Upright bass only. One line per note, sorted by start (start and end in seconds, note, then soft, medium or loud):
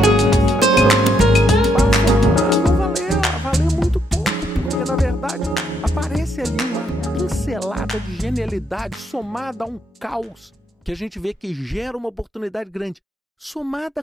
0.00 0.25 G#1 medium
0.32 0.42 G#1 loud
0.77 1.12 G#1 medium
1.20 1.50 G#1 loud
1.49 1.59 G#2 medium
1.78 2.24 G#1 loud
2.23 2.32 D#2 loud
2.66 2.75 D#2 medium
3.10 3.46 D#2 medium
3.53 3.82 D#2 loud
3.82 3.92 A#1 medium
4.11 4.21 D#2 loud
4.56 4.91 D#2 medium
4.99 5.08 D#2 loud
5.43 5.78 D#2 medium
5.86 6.16 D#2 medium
6.15 6.25 A#1 medium
6.44 6.54 D#2 medium
6.89 7.24 D#2 medium
7.31 7.41 G#1 medium
7.76 8.12 G#1 medium
8.19 8.50 G#1 medium
8.48 8.58 G#2 medium
8.77 8.87 G#1 medium
9.22 9.57 G#1 medium
9.65 9.74 G#1 medium
10.09 10.45 G#1 medium
10.52 10.83 G#1 medium
10.81 10.91 G#2 medium
11.10 11.46 G#1 medium
11.55 11.90 G#1 medium